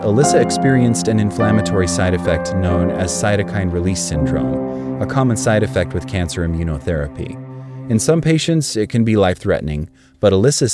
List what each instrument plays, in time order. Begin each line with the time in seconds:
Already playing: grand piano F2 G5, cello section F2
0.22 grand piano G#3 C4 F4 F5
1.40 grand piano F2 D5
2.25 grand piano C5
2.69 grand piano G#3 C4 F4 D5
4.13 grand piano C2 C5, cello section C3
4.21 grand piano C3
4.28 grand piano G3
4.35 grand piano C4
4.42 grand piano E4
4.49 grand piano C5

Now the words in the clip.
Alyssa experienced an inflammatory side effect known as cytokine release syndrome, a common side effect with cancer immunotherapy. In some patients, it can be life threatening, but Alyssa's